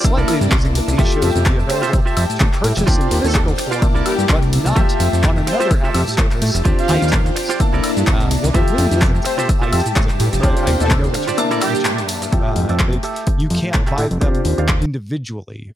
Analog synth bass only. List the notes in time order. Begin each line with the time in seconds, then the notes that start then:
0.17 C2
0.41 G2
0.52 C2
0.88 C2
0.99 F2
1.22 F2
1.35 F2
2.17 F2
2.30 A2
2.41 A2
2.64 A2
2.77 F1
2.88 D#2
3.11 D#2
3.24 D#2
3.95 C2
4.19 G2
4.29 C2
4.66 C2
4.76 F2
5.00 F2
5.13 F2
5.95 F2
6.08 A2
6.18 A2
6.42 A2
6.55 F1
6.65 D#2
6.89 D#2
7.02 D#2
7.73 C2
7.97 G2
8.08 C2
8.44 C2
8.55 F2
8.78 F2
8.91 F2
9.73 F2
9.86 A2
9.96 A2
10.20 A2
10.33 F1
10.44 D#2
10.67 D#2
10.81 D#2
12.33 F2
12.56 F2
12.69 F2
13.51 F2
13.64 A2
13.74 A2
13.98 A2
14.11 F1
14.22 D#2
14.45 D#2
14.58 D#2